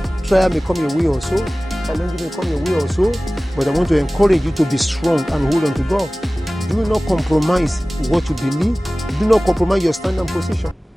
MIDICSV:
0, 0, Header, 1, 7, 480
1, 0, Start_track
1, 0, Key_signature, -4, "minor"
1, 0, Tempo, 476190
1, 42, Time_signature, 4, 2, 24, 8
1, 10797, End_track
2, 0, Start_track
2, 0, Title_t, "Ambient pad"
2, 0, Program_c, 0, 92
2, 0, Note_on_c, 0, 60, 90
2, 0, Note_on_c, 0, 68, 79
2, 0, Note_on_c, 0, 77, 79
2, 0, Note_on_c, 0, 80, 76
2, 6032, Note_on_c, 0, 84, 79
2, 6060, Note_off_c, 0, 80, 0
2, 10797, Note_off_c, 0, 60, 0
2, 10797, Note_off_c, 0, 68, 0
2, 10797, Note_off_c, 0, 77, 0
2, 10797, Note_off_c, 0, 84, 0
2, 10797, End_track
3, 0, Start_track
3, 0, Title_t, "Analog synth pad"
3, 0, Program_c, 1, 89
3, 0, Note_on_c, 1, 65, 78
3, 0, Note_on_c, 1, 68, 72
3, 0, Note_on_c, 1, 72, 91
3, 5787, Note_off_c, 1, 72, 0
3, 5801, Note_on_c, 1, 77, 94
3, 10797, Note_off_c, 1, 65, 0
3, 10797, Note_off_c, 1, 68, 0
3, 10797, Note_off_c, 1, 77, 0
3, 10797, End_track
4, 0, Start_track
4, 0, Title_t, "Horn section"
4, 0, Program_c, 2, 61
4, 43, Note_on_c, 2, 56, 92
4, 43, Note_on_c, 2, 60, 87
4, 43, Note_on_c, 2, 65, 103
4, 180, Note_off_c, 2, 56, 0
4, 180, Note_off_c, 2, 60, 0
4, 180, Note_off_c, 2, 65, 0
4, 762, Note_on_c, 2, 56, 75
4, 762, Note_on_c, 2, 60, 66
4, 762, Note_on_c, 2, 65, 87
4, 899, Note_off_c, 2, 56, 0
4, 899, Note_off_c, 2, 65, 0
4, 900, Note_off_c, 2, 60, 0
4, 1243, Note_on_c, 2, 56, 89
4, 1243, Note_on_c, 2, 60, 82
4, 1243, Note_on_c, 2, 65, 102
4, 1696, Note_off_c, 2, 56, 0
4, 1696, Note_off_c, 2, 60, 0
4, 1696, Note_off_c, 2, 65, 0
4, 1722, Note_on_c, 2, 56, 104
4, 1722, Note_on_c, 2, 60, 94
4, 1722, Note_on_c, 2, 65, 118
4, 1927, Note_off_c, 2, 65, 0
4, 1928, Note_off_c, 2, 56, 0
4, 1928, Note_off_c, 2, 60, 0
4, 1961, Note_on_c, 2, 56, 84
4, 1961, Note_on_c, 2, 60, 73
4, 1962, Note_on_c, 2, 65, 91
4, 2167, Note_off_c, 2, 56, 0
4, 2167, Note_off_c, 2, 60, 0
4, 2167, Note_off_c, 2, 65, 0
4, 2682, Note_on_c, 2, 56, 96
4, 2682, Note_on_c, 2, 60, 86
4, 2682, Note_on_c, 2, 65, 109
4, 2819, Note_off_c, 2, 56, 0
4, 2820, Note_off_c, 2, 60, 0
4, 2820, Note_off_c, 2, 65, 0
4, 3642, Note_on_c, 2, 56, 85
4, 3642, Note_on_c, 2, 60, 82
4, 3642, Note_on_c, 2, 65, 96
4, 3847, Note_off_c, 2, 56, 0
4, 3847, Note_off_c, 2, 60, 0
4, 3847, Note_off_c, 2, 65, 0
4, 3882, Note_on_c, 2, 56, 91
4, 3882, Note_on_c, 2, 60, 81
4, 3882, Note_on_c, 2, 65, 99
4, 4020, Note_off_c, 2, 56, 0
4, 4020, Note_off_c, 2, 60, 0
4, 4020, Note_off_c, 2, 65, 0
4, 4603, Note_on_c, 2, 56, 74
4, 4603, Note_on_c, 2, 60, 69
4, 4603, Note_on_c, 2, 65, 83
4, 4740, Note_off_c, 2, 56, 0
4, 4740, Note_off_c, 2, 60, 0
4, 4740, Note_off_c, 2, 65, 0
4, 5082, Note_on_c, 2, 56, 93
4, 5082, Note_on_c, 2, 60, 80
4, 5082, Note_on_c, 2, 65, 99
4, 5536, Note_off_c, 2, 56, 0
4, 5536, Note_off_c, 2, 60, 0
4, 5536, Note_off_c, 2, 65, 0
4, 5561, Note_on_c, 2, 56, 100
4, 5561, Note_on_c, 2, 60, 94
4, 5561, Note_on_c, 2, 65, 111
4, 5767, Note_off_c, 2, 56, 0
4, 5767, Note_off_c, 2, 60, 0
4, 5767, Note_off_c, 2, 65, 0
4, 5801, Note_on_c, 2, 56, 78
4, 5801, Note_on_c, 2, 60, 72
4, 5801, Note_on_c, 2, 65, 91
4, 6007, Note_off_c, 2, 56, 0
4, 6007, Note_off_c, 2, 60, 0
4, 6007, Note_off_c, 2, 65, 0
4, 6521, Note_on_c, 2, 56, 92
4, 6521, Note_on_c, 2, 65, 105
4, 6522, Note_on_c, 2, 60, 91
4, 6659, Note_off_c, 2, 56, 0
4, 6659, Note_off_c, 2, 60, 0
4, 6659, Note_off_c, 2, 65, 0
4, 7481, Note_on_c, 2, 56, 82
4, 7481, Note_on_c, 2, 60, 81
4, 7482, Note_on_c, 2, 65, 91
4, 7687, Note_off_c, 2, 56, 0
4, 7687, Note_off_c, 2, 60, 0
4, 7687, Note_off_c, 2, 65, 0
4, 7722, Note_on_c, 2, 56, 92
4, 7722, Note_on_c, 2, 60, 84
4, 7722, Note_on_c, 2, 65, 98
4, 7859, Note_off_c, 2, 56, 0
4, 7859, Note_off_c, 2, 60, 0
4, 7859, Note_off_c, 2, 65, 0
4, 8442, Note_on_c, 2, 56, 74
4, 8442, Note_on_c, 2, 60, 69
4, 8442, Note_on_c, 2, 65, 84
4, 8579, Note_off_c, 2, 56, 0
4, 8579, Note_off_c, 2, 60, 0
4, 8579, Note_off_c, 2, 65, 0
4, 8922, Note_on_c, 2, 56, 93
4, 8922, Note_on_c, 2, 60, 82
4, 8922, Note_on_c, 2, 65, 99
4, 9376, Note_off_c, 2, 56, 0
4, 9376, Note_off_c, 2, 60, 0
4, 9376, Note_off_c, 2, 65, 0
4, 9402, Note_on_c, 2, 56, 104
4, 9402, Note_on_c, 2, 60, 92
4, 9402, Note_on_c, 2, 65, 111
4, 9607, Note_off_c, 2, 56, 0
4, 9607, Note_off_c, 2, 60, 0
4, 9607, Note_off_c, 2, 65, 0
4, 9642, Note_on_c, 2, 56, 83
4, 9642, Note_on_c, 2, 60, 74
4, 9642, Note_on_c, 2, 65, 90
4, 9847, Note_off_c, 2, 56, 0
4, 9847, Note_off_c, 2, 60, 0
4, 9847, Note_off_c, 2, 65, 0
4, 10362, Note_on_c, 2, 56, 98
4, 10362, Note_on_c, 2, 60, 89
4, 10362, Note_on_c, 2, 65, 100
4, 10499, Note_off_c, 2, 56, 0
4, 10499, Note_off_c, 2, 60, 0
4, 10499, Note_off_c, 2, 65, 0
4, 10797, End_track
5, 0, Start_track
5, 0, Title_t, "FM bass"
5, 0, Program_c, 3, 39
5, 653, Note_on_c, 3, 29, 97
5, 744, Note_off_c, 3, 29, 0
5, 1002, Note_on_c, 3, 29, 106
5, 1225, Note_off_c, 3, 29, 0
5, 1242, Note_on_c, 3, 29, 102
5, 1465, Note_off_c, 3, 29, 0
5, 2682, Note_on_c, 3, 41, 95
5, 3033, Note_off_c, 3, 41, 0
5, 3055, Note_on_c, 3, 29, 96
5, 3273, Note_off_c, 3, 29, 0
5, 4494, Note_on_c, 3, 29, 99
5, 4585, Note_off_c, 3, 29, 0
5, 6521, Note_on_c, 3, 41, 101
5, 6872, Note_off_c, 3, 41, 0
5, 6893, Note_on_c, 3, 29, 99
5, 7113, Note_off_c, 3, 29, 0
5, 8334, Note_on_c, 3, 29, 98
5, 8425, Note_off_c, 3, 29, 0
5, 8683, Note_on_c, 3, 29, 104
5, 8905, Note_off_c, 3, 29, 0
5, 8922, Note_on_c, 3, 29, 99
5, 9145, Note_off_c, 3, 29, 0
5, 10362, Note_on_c, 3, 41, 100
5, 10713, Note_off_c, 3, 41, 0
5, 10733, Note_on_c, 3, 29, 99
5, 10797, Note_off_c, 3, 29, 0
5, 10797, End_track
6, 0, Start_track
6, 0, Title_t, "Wobble bass"
6, 0, Program_c, 4, 39
6, 0, Note_on_c, 4, 29, 99
6, 153, Note_off_c, 4, 29, 0
6, 172, Note_on_c, 4, 29, 100
6, 632, Note_off_c, 4, 29, 0
6, 1721, Note_on_c, 4, 32, 98
6, 1944, Note_off_c, 4, 32, 0
6, 1962, Note_on_c, 4, 29, 102
6, 2073, Note_off_c, 4, 29, 0
6, 2574, Note_on_c, 4, 41, 98
6, 2665, Note_off_c, 4, 41, 0
6, 3294, Note_on_c, 4, 32, 98
6, 3513, Note_off_c, 4, 32, 0
6, 3774, Note_on_c, 4, 29, 100
6, 3993, Note_off_c, 4, 29, 0
6, 4013, Note_on_c, 4, 29, 99
6, 4473, Note_off_c, 4, 29, 0
6, 5322, Note_on_c, 4, 29, 98
6, 5545, Note_off_c, 4, 29, 0
6, 5802, Note_on_c, 4, 29, 102
6, 5913, Note_off_c, 4, 29, 0
6, 6413, Note_on_c, 4, 41, 97
6, 6504, Note_off_c, 4, 41, 0
6, 7133, Note_on_c, 4, 32, 98
6, 7352, Note_off_c, 4, 32, 0
6, 7613, Note_on_c, 4, 29, 102
6, 7832, Note_off_c, 4, 29, 0
6, 7854, Note_on_c, 4, 29, 101
6, 8313, Note_off_c, 4, 29, 0
6, 9402, Note_on_c, 4, 32, 93
6, 9625, Note_off_c, 4, 32, 0
6, 9642, Note_on_c, 4, 29, 100
6, 9753, Note_off_c, 4, 29, 0
6, 10254, Note_on_c, 4, 41, 100
6, 10345, Note_off_c, 4, 41, 0
6, 10797, End_track
7, 0, Start_track
7, 0, Title_t, "Drums"
7, 42, Note_on_c, 9, 36, 124
7, 49, Note_on_c, 9, 82, 56
7, 143, Note_off_c, 9, 36, 0
7, 150, Note_off_c, 9, 82, 0
7, 180, Note_on_c, 9, 82, 36
7, 281, Note_off_c, 9, 82, 0
7, 281, Note_on_c, 9, 46, 118
7, 381, Note_off_c, 9, 46, 0
7, 421, Note_on_c, 9, 82, 71
7, 521, Note_off_c, 9, 82, 0
7, 521, Note_on_c, 9, 38, 127
7, 522, Note_on_c, 9, 36, 127
7, 529, Note_on_c, 9, 82, 59
7, 622, Note_off_c, 9, 38, 0
7, 623, Note_off_c, 9, 36, 0
7, 630, Note_off_c, 9, 82, 0
7, 661, Note_on_c, 9, 82, 34
7, 761, Note_on_c, 9, 46, 115
7, 762, Note_off_c, 9, 82, 0
7, 862, Note_off_c, 9, 46, 0
7, 901, Note_on_c, 9, 82, 66
7, 1001, Note_off_c, 9, 82, 0
7, 1002, Note_on_c, 9, 36, 120
7, 1009, Note_on_c, 9, 82, 58
7, 1103, Note_off_c, 9, 36, 0
7, 1110, Note_off_c, 9, 82, 0
7, 1140, Note_on_c, 9, 82, 34
7, 1241, Note_off_c, 9, 82, 0
7, 1241, Note_on_c, 9, 46, 112
7, 1341, Note_off_c, 9, 46, 0
7, 1380, Note_on_c, 9, 82, 71
7, 1480, Note_on_c, 9, 38, 127
7, 1481, Note_off_c, 9, 82, 0
7, 1482, Note_on_c, 9, 36, 127
7, 1488, Note_on_c, 9, 82, 60
7, 1580, Note_off_c, 9, 38, 0
7, 1583, Note_off_c, 9, 36, 0
7, 1589, Note_off_c, 9, 82, 0
7, 1620, Note_on_c, 9, 82, 34
7, 1720, Note_on_c, 9, 46, 112
7, 1721, Note_off_c, 9, 82, 0
7, 1821, Note_off_c, 9, 46, 0
7, 1861, Note_on_c, 9, 82, 70
7, 1961, Note_off_c, 9, 82, 0
7, 1962, Note_on_c, 9, 36, 116
7, 1969, Note_on_c, 9, 82, 56
7, 2063, Note_off_c, 9, 36, 0
7, 2069, Note_off_c, 9, 82, 0
7, 2100, Note_on_c, 9, 82, 36
7, 2201, Note_off_c, 9, 82, 0
7, 2201, Note_on_c, 9, 46, 115
7, 2302, Note_off_c, 9, 46, 0
7, 2340, Note_on_c, 9, 82, 67
7, 2440, Note_on_c, 9, 38, 126
7, 2441, Note_off_c, 9, 82, 0
7, 2442, Note_on_c, 9, 36, 127
7, 2448, Note_on_c, 9, 82, 54
7, 2541, Note_off_c, 9, 38, 0
7, 2543, Note_off_c, 9, 36, 0
7, 2549, Note_off_c, 9, 82, 0
7, 2580, Note_on_c, 9, 82, 33
7, 2681, Note_off_c, 9, 82, 0
7, 2681, Note_on_c, 9, 46, 117
7, 2781, Note_off_c, 9, 46, 0
7, 2820, Note_on_c, 9, 82, 66
7, 2921, Note_off_c, 9, 82, 0
7, 2922, Note_on_c, 9, 36, 123
7, 2929, Note_on_c, 9, 82, 56
7, 3023, Note_off_c, 9, 36, 0
7, 3030, Note_off_c, 9, 82, 0
7, 3062, Note_on_c, 9, 82, 33
7, 3161, Note_on_c, 9, 46, 116
7, 3162, Note_off_c, 9, 82, 0
7, 3262, Note_off_c, 9, 46, 0
7, 3301, Note_on_c, 9, 82, 68
7, 3400, Note_on_c, 9, 38, 127
7, 3402, Note_off_c, 9, 82, 0
7, 3402, Note_on_c, 9, 36, 127
7, 3409, Note_on_c, 9, 82, 59
7, 3501, Note_off_c, 9, 38, 0
7, 3503, Note_off_c, 9, 36, 0
7, 3509, Note_off_c, 9, 82, 0
7, 3542, Note_on_c, 9, 82, 33
7, 3641, Note_on_c, 9, 46, 113
7, 3642, Note_off_c, 9, 82, 0
7, 3742, Note_off_c, 9, 46, 0
7, 3781, Note_on_c, 9, 82, 63
7, 3882, Note_off_c, 9, 82, 0
7, 3882, Note_on_c, 9, 36, 123
7, 3889, Note_on_c, 9, 82, 53
7, 3983, Note_off_c, 9, 36, 0
7, 3990, Note_off_c, 9, 82, 0
7, 4021, Note_on_c, 9, 82, 34
7, 4121, Note_on_c, 9, 46, 112
7, 4122, Note_off_c, 9, 82, 0
7, 4222, Note_off_c, 9, 46, 0
7, 4261, Note_on_c, 9, 82, 66
7, 4361, Note_on_c, 9, 38, 117
7, 4362, Note_off_c, 9, 82, 0
7, 4362, Note_on_c, 9, 36, 127
7, 4369, Note_on_c, 9, 82, 55
7, 4462, Note_off_c, 9, 38, 0
7, 4463, Note_off_c, 9, 36, 0
7, 4470, Note_off_c, 9, 82, 0
7, 4501, Note_on_c, 9, 82, 32
7, 4602, Note_off_c, 9, 82, 0
7, 4602, Note_on_c, 9, 46, 110
7, 4702, Note_off_c, 9, 46, 0
7, 4741, Note_on_c, 9, 82, 64
7, 4842, Note_off_c, 9, 82, 0
7, 4842, Note_on_c, 9, 36, 122
7, 4849, Note_on_c, 9, 82, 53
7, 4943, Note_off_c, 9, 36, 0
7, 4950, Note_off_c, 9, 82, 0
7, 4981, Note_on_c, 9, 82, 33
7, 5082, Note_off_c, 9, 82, 0
7, 5082, Note_on_c, 9, 46, 114
7, 5183, Note_off_c, 9, 46, 0
7, 5221, Note_on_c, 9, 82, 66
7, 5321, Note_on_c, 9, 38, 122
7, 5322, Note_off_c, 9, 82, 0
7, 5322, Note_on_c, 9, 36, 124
7, 5329, Note_on_c, 9, 82, 57
7, 5421, Note_off_c, 9, 38, 0
7, 5423, Note_off_c, 9, 36, 0
7, 5430, Note_off_c, 9, 82, 0
7, 5461, Note_on_c, 9, 82, 32
7, 5561, Note_on_c, 9, 46, 114
7, 5562, Note_off_c, 9, 82, 0
7, 5662, Note_off_c, 9, 46, 0
7, 5701, Note_on_c, 9, 82, 64
7, 5802, Note_off_c, 9, 82, 0
7, 5802, Note_on_c, 9, 36, 120
7, 5809, Note_on_c, 9, 82, 55
7, 5902, Note_off_c, 9, 36, 0
7, 5910, Note_off_c, 9, 82, 0
7, 5942, Note_on_c, 9, 82, 34
7, 6041, Note_on_c, 9, 46, 104
7, 6042, Note_off_c, 9, 82, 0
7, 6142, Note_off_c, 9, 46, 0
7, 6181, Note_on_c, 9, 82, 63
7, 6281, Note_on_c, 9, 38, 111
7, 6282, Note_off_c, 9, 82, 0
7, 6282, Note_on_c, 9, 36, 127
7, 6289, Note_on_c, 9, 82, 54
7, 6382, Note_off_c, 9, 36, 0
7, 6382, Note_off_c, 9, 38, 0
7, 6390, Note_off_c, 9, 82, 0
7, 6421, Note_on_c, 9, 82, 31
7, 6521, Note_on_c, 9, 46, 109
7, 6522, Note_off_c, 9, 82, 0
7, 6622, Note_off_c, 9, 46, 0
7, 6661, Note_on_c, 9, 82, 63
7, 6761, Note_on_c, 9, 36, 116
7, 6762, Note_off_c, 9, 82, 0
7, 6769, Note_on_c, 9, 82, 57
7, 6862, Note_off_c, 9, 36, 0
7, 6870, Note_off_c, 9, 82, 0
7, 6902, Note_on_c, 9, 82, 33
7, 7002, Note_off_c, 9, 82, 0
7, 7002, Note_on_c, 9, 46, 112
7, 7102, Note_off_c, 9, 46, 0
7, 7141, Note_on_c, 9, 82, 65
7, 7241, Note_on_c, 9, 38, 123
7, 7242, Note_off_c, 9, 82, 0
7, 7242, Note_on_c, 9, 36, 120
7, 7249, Note_on_c, 9, 82, 57
7, 7342, Note_off_c, 9, 36, 0
7, 7342, Note_off_c, 9, 38, 0
7, 7350, Note_off_c, 9, 82, 0
7, 7382, Note_on_c, 9, 82, 33
7, 7482, Note_off_c, 9, 82, 0
7, 7482, Note_on_c, 9, 46, 103
7, 7583, Note_off_c, 9, 46, 0
7, 7622, Note_on_c, 9, 82, 63
7, 7722, Note_off_c, 9, 82, 0
7, 7722, Note_on_c, 9, 36, 112
7, 7729, Note_on_c, 9, 82, 54
7, 7823, Note_off_c, 9, 36, 0
7, 7830, Note_off_c, 9, 82, 0
7, 7862, Note_on_c, 9, 82, 36
7, 7962, Note_on_c, 9, 46, 103
7, 7963, Note_off_c, 9, 82, 0
7, 8063, Note_off_c, 9, 46, 0
7, 8102, Note_on_c, 9, 82, 70
7, 8201, Note_on_c, 9, 38, 112
7, 8202, Note_off_c, 9, 82, 0
7, 8202, Note_on_c, 9, 36, 118
7, 8209, Note_on_c, 9, 82, 55
7, 8302, Note_off_c, 9, 38, 0
7, 8303, Note_off_c, 9, 36, 0
7, 8310, Note_off_c, 9, 82, 0
7, 8342, Note_on_c, 9, 82, 34
7, 8443, Note_off_c, 9, 82, 0
7, 8443, Note_on_c, 9, 46, 100
7, 8544, Note_off_c, 9, 46, 0
7, 8583, Note_on_c, 9, 82, 66
7, 8682, Note_on_c, 9, 36, 112
7, 8684, Note_off_c, 9, 82, 0
7, 8690, Note_on_c, 9, 82, 55
7, 8783, Note_off_c, 9, 36, 0
7, 8791, Note_off_c, 9, 82, 0
7, 8823, Note_on_c, 9, 82, 34
7, 8923, Note_off_c, 9, 82, 0
7, 8923, Note_on_c, 9, 46, 107
7, 9024, Note_off_c, 9, 46, 0
7, 9063, Note_on_c, 9, 82, 68
7, 9162, Note_on_c, 9, 38, 123
7, 9163, Note_on_c, 9, 36, 118
7, 9164, Note_off_c, 9, 82, 0
7, 9171, Note_on_c, 9, 82, 58
7, 9263, Note_off_c, 9, 36, 0
7, 9263, Note_off_c, 9, 38, 0
7, 9271, Note_off_c, 9, 82, 0
7, 9303, Note_on_c, 9, 82, 33
7, 9402, Note_on_c, 9, 46, 106
7, 9404, Note_off_c, 9, 82, 0
7, 9503, Note_off_c, 9, 46, 0
7, 9542, Note_on_c, 9, 82, 68
7, 9642, Note_on_c, 9, 36, 110
7, 9643, Note_off_c, 9, 82, 0
7, 9650, Note_on_c, 9, 82, 58
7, 9743, Note_off_c, 9, 36, 0
7, 9750, Note_off_c, 9, 82, 0
7, 9781, Note_on_c, 9, 82, 37
7, 9881, Note_on_c, 9, 46, 105
7, 9882, Note_off_c, 9, 82, 0
7, 9982, Note_off_c, 9, 46, 0
7, 10021, Note_on_c, 9, 82, 70
7, 10121, Note_off_c, 9, 82, 0
7, 10121, Note_on_c, 9, 38, 111
7, 10123, Note_on_c, 9, 36, 125
7, 10129, Note_on_c, 9, 82, 59
7, 10222, Note_off_c, 9, 38, 0
7, 10223, Note_off_c, 9, 36, 0
7, 10230, Note_off_c, 9, 82, 0
7, 10261, Note_on_c, 9, 82, 35
7, 10362, Note_off_c, 9, 82, 0
7, 10362, Note_on_c, 9, 46, 107
7, 10463, Note_off_c, 9, 46, 0
7, 10502, Note_on_c, 9, 82, 71
7, 10602, Note_on_c, 9, 36, 116
7, 10603, Note_off_c, 9, 82, 0
7, 10609, Note_on_c, 9, 82, 58
7, 10703, Note_off_c, 9, 36, 0
7, 10710, Note_off_c, 9, 82, 0
7, 10741, Note_on_c, 9, 82, 34
7, 10797, Note_off_c, 9, 82, 0
7, 10797, End_track
0, 0, End_of_file